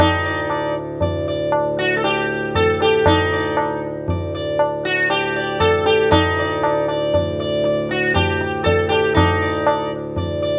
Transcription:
0.00 D2 A2 D#4
0.25 D5
0.50 D5, tabla na
1.01 D5, tabla tin, tabla ge
1.28 D5
1.52 tabla na
1.79 F#4
1.97 A4
2.04 G4, tabla na
2.55 A4, tabla tin, tabla ge
2.81 G4, tabla na
3.06 D#4, tabla na, tabla ge
3.32 D5
3.57 tabla na
4.08 D5, tabla tin, tabla ge
4.35 D5
4.59 tabla na
4.85 F#4
5.10 G4, tabla na
5.36 D5
5.60 A4, tabla na, tabla ge
5.86 G4, tabla te
6.11 D2 A2 D#4, tabla na, tabla ge
6.39 D5
6.63 D5, tabla na
6.88 D5, tabla na
7.14 D5, tabla tin, tabla ge
7.40 D5
7.64 D5, tabla te
7.89 F#4, tabla te
8.14 G4, tabla na, tabla ge
8.41 tabla te
8.64 A4, tabla tin, tabla ge
8.89 G4, tabla na
9.14 D#4, tabla na, tabla ge
9.42 D5
9.67 D5, tabla na
10.16 D5, tabla tin, tabla ge
10.42 D5

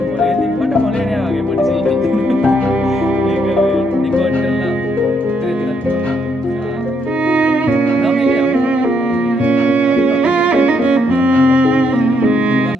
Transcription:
Already playing: C2 C3 G#3 C4 D#4 G#4 D#5
0.00 C5
0.19 G#4 F5
0.38 D#4
0.57 C4
0.74 C2 G3 E5
0.94 G2
1.12 C4
1.30 E4
1.48 G4
1.58 D5
1.67 C5
1.85 G4 C5
2.04 E4
2.23 C4
2.43 C2 G5
2.62 G2
2.81 C4
3.01 E4
3.17 G4
3.36 C5
3.56 G4 D5
3.73 E4
3.92 C4
4.10 F2 G#3 C5
4.30 C3
4.47 C4
4.64 F4
4.84 G#4
4.97 A#4
5.03 C5
5.24 G#3 G#4
5.43 F4
5.63 C4
5.82 F2 G#3 C5
6.04 C3
6.25 C4
6.44 G#3 F4
6.65 G#4
6.77 A#3
6.85 C5
7.06 D#4 G#4
7.26 F4
7.47 C4
7.67 A#2 C#4
7.96 F3
8.26 A#3 F4 G#4
8.54 A#3 C4
8.84 A#3 F4 G#4
9.10 F3
9.40 A#2 C#4
9.68 A#3
9.96 A#3 F4 G#4
10.24 F3 F4
10.52 A#3 C#4 F4 G#4
10.69 D#4
10.79 A#3 C#4
10.97 A#3
11.07 F2 C4
11.36 C3
11.64 C4 D#4 G#4
11.92 A#3 C4
12.21 G#3 C4 D#4 G#4
12.50 C3

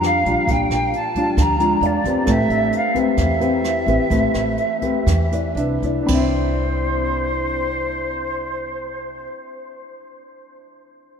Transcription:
Already playing: F2 F3 G3 D4 F4 G4 A#4 F5
0.03 F5, cross-stick, closed hi-hat
0.25 A#1 G3 D4 F4, kick, closed hi-hat
0.47 A#1 A#2 G3 D4 F4 G5, kick, closed hi-hat
0.70 A#1, cross-stick, closed hi-hat
0.93 A5, closed hi-hat
1.15 G3 D4 F4, kick, closed hi-hat
1.37 D2 F3, kick, cross-stick, closed hi-hat
1.41 A#5
1.60 G#3 D4 F4, closed hi-hat
1.81 E2 D5 F5, closed hi-hat
1.86 D5
2.04 E2 C4 G4 B4, kick, closed hi-hat
2.25 A1 A3 C4 A4 B4, kick, cross-stick, closed hi-hat
2.30 E5 G5
2.49 A1, closed hi-hat
2.72 closed hi-hat
2.77 F5
2.94 C4 G4 B4, kick, closed hi-hat
2.99 E5
3.17 E2 E3, kick, cross-stick, closed hi-hat
3.40 C4 G4 B4, closed hi-hat
3.64 cross-stick, closed hi-hat
3.86 A1 C4 G4 B4, kick, closed hi-hat
4.10 A1 A3 C4 G4 B4, kick, closed hi-hat
4.34 A1, cross-stick, closed hi-hat
4.58 closed hi-hat
4.81 C4 G4 B4, kick, closed hi-hat
5.06 E2 E3, kick, cross-stick, closed hi-hat
5.31 E4 B4 D5, closed hi-hat
5.55 C2 D4 B4, closed hi-hat
5.59 E5
5.82 C2 E4 D5, kick, closed hi-hat
6.03 C4 D4 B5
6.08 C2 E4 C5, kick, crash
6.15 E5
6.20 D5

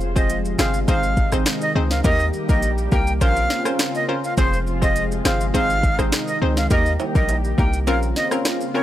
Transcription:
Already playing: F1 C3 F3 G#3 C4 F4 G#4 C5
0.01 maracas
0.16 C4 F4 G#4 C5 D#5, kick, maracas
0.30 closed hi-hat, maracas
0.45 maracas
0.59 G1 C4 F4 G#4 C5 F5, cross-stick, snare, maracas
0.74 maracas
0.88 G#1 D#3 C4 D#4 G#4 C5 F5, kick, closed hi-hat, maracas
1.03 maracas
1.17 kick, maracas
1.32 G#1 C4 D#4 G#4 C5, cross-stick, maracas
1.46 cross-stick, snare, closed hi-hat, maracas
1.61 D#5, maracas
1.75 C#2 C4 D#4 G#4 C5
1.91 F5, snare, maracas
2.04 D#2 G3 A#3 D#4 G4 A#4 D#5, kick, closed hi-hat, maracas
2.20 maracas
2.33 maracas
2.49 A#1 A#3 D#4 G4 A#4 D#5, kick, maracas
2.62 closed hi-hat, maracas
2.78 maracas
2.92 C2 A#3 D#4 G4 A#4 G5, kick, maracas
3.07 maracas
3.21 A#1 C#3 C4 C#4 F4 A#4 C5 F5, kick, closed hi-hat, maracas
3.36 maracas
3.50 snare, maracas
3.65 C#4 F4 A#4 C5, cross-stick, maracas
3.79 cross-stick, snare, closed hi-hat, maracas
3.95 D#5, maracas
4.09 C#4 F4 A#4 C5
4.24 F5, maracas
4.37 F1 C3 F3 G#3 C4 F4 G#4 C5, kick, closed hi-hat, maracas
4.53 maracas
4.67 maracas
4.82 C4 F4 G#4 C5 D#5, kick, maracas
4.96 closed hi-hat, maracas
5.12 maracas
5.25 G1 C4 F4 G#4 C5 F5, cross-stick, snare, maracas
5.41 maracas
5.54 G#1 D#3 C4 D#4 G#4 C5 F5, kick, closed hi-hat, maracas
5.70 maracas
5.83 kick, maracas
5.99 G#1 C4 D#4 G#4 C5, cross-stick, maracas
6.12 cross-stick, snare, closed hi-hat, maracas
6.28 D#5, maracas
6.42 C#2 C4 D#4 G#4 C5
6.57 F5, snare, maracas
6.70 D#2 G3 A#3 D#4 G4 A#4 D#5, kick, closed hi-hat, maracas
6.86 maracas
7.00 high timbale, maracas
7.15 A#1 A#3 D#4 G4 A#4 D#5, kick, maracas
7.29 closed hi-hat, high timbale, maracas
7.44 maracas
7.58 C2 A#3 D#4 G4 A#4 G5, kick, maracas
7.73 maracas
7.87 A#1 C#3 A#3 C4 C#4 F4 A#4 F5, closed hi-hat, maracas
8.03 maracas
8.16 D#5, snare, maracas
8.31 C4 C#4 F4 A#4, cross-stick, maracas
8.45 cross-stick, snare, closed hi-hat, maracas
8.61 maracas
8.74 C4 C#4 F4 A#4 C#5

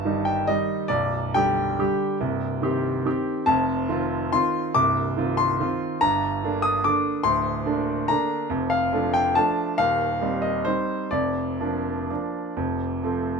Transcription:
Already playing: G1 G2 A5
0.05 D#3 G3 D#4
0.25 G5
0.47 D#3 G3 D#4 D#5
0.88 B0 B1 D5
1.34 D3 G3 G4 G5
1.79 D3 G3 G4
2.21 C1 C2
2.62 D#3 C4 G4
3.05 D#3 C4 G4
3.46 F1 F2 A5
3.89 D#3 C4 F4
4.33 D#3 C4 F4 C6
4.74 C1 C2 D6
5.17 D#3 C4 F4
5.37 C6
5.60 D#3 C4 F4
6.01 G1 G2 A#5
6.44 D3 A#3 D4
6.62 D#6
6.84 D3 A#3 D4 D6
7.23 D1 D2 C6
7.66 D3 A#3 D4
8.08 D3 A#3 D4 A#5
8.50 F1 F2
8.70 F5
8.92 F3 A3 D4
9.14 G5
9.35 F3 A3 D4 A5
9.78 D#1 D#2 F5
10.21 G3 C4 D#4
10.42 D#5
10.65 G3 C4 D#4 C5
11.11 F1 F2 D5
11.60 F3 A#3 D4
12.10 F3 A#3 D4
12.57 F1 F2
13.03 F3 A3 C4

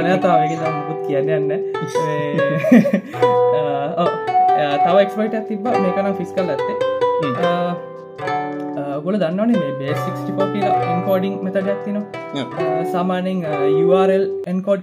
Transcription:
Already playing: D3 A3 D4 F#4
0.22 F#4
0.56 E3 G3
0.63 B3 G4
1.74 A4
1.95 B4
2.38 C#5
3.13 B2 A3
3.19 B3 B4
4.06 A4
4.27 F#4
4.48 G4
4.71 F#4
4.81 E2 G3
4.87 B3 G4
5.65 G2 G3
5.72 B3 G4
6.38 A4
6.59 B4
6.81 C5
7.01 B4
7.23 D5
7.35 E3 G3
7.40 C4 C5
8.18 D3 F#3
8.25 D4 A4
9.54 C5
9.88 C3 F#3
9.94 D4 D5
10.40 A4
10.61 F#4
10.73 B2 G3
10.80 B3 D4
11.61 E3 G3
11.67 B3
12.14 E4
12.51 D3 A3
12.57 C4 F#4
13.44 G2 G3
13.51 B3 G4

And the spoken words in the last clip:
නෑතාව එක මුකුත් කියන්න යන්න තව එක්ස්පයිට තිබ මේකනම් ෆිස් කල් ඇත්තේ ගොල දන්නවනේ මේ බේසික්ෝ කියලා එන්කෝඩිං මතඩ ඇත්තින සාමානෙන් URL එන්කෝඩ්